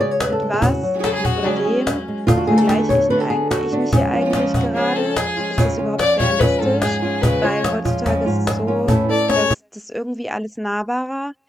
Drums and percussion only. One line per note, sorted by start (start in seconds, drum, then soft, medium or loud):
0.20 cajon slap loud
0.42 cajon slap soft
0.62 cajon bass loud
1.04 cajon slap medium
1.25 cajon bass medium
1.87 cajon slap loud
2.28 cajon bass loud
2.69 cajon slap medium
2.90 cajon bass medium
3.51 cajon slap loud
3.93 cajon bass loud
4.13 cajon slap soft
4.33 cajon slap loud
4.54 cajon bass medium
5.17 cajon slap loud
5.58 cajon bass medium
5.99 cajon slap loud
6.20 cajon bass medium
6.41 cajon bass loud
6.82 cajon slap loud
7.02 cajon slap soft
7.23 cajon bass loud
7.64 cajon slap medium
7.85 cajon bass medium
8.06 cajon bass medium
8.06 cajon slap soft
8.47 cajon slap loud
8.88 cajon bass loud
9.30 cajon slap medium
9.51 cajon bass medium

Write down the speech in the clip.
mit was und oder wem vergleiche ich mich hier eigentlich gerade? Ist das überhaupt realistisch? Weil heutzutage ist es so, dass das irgendwie alles nahbarer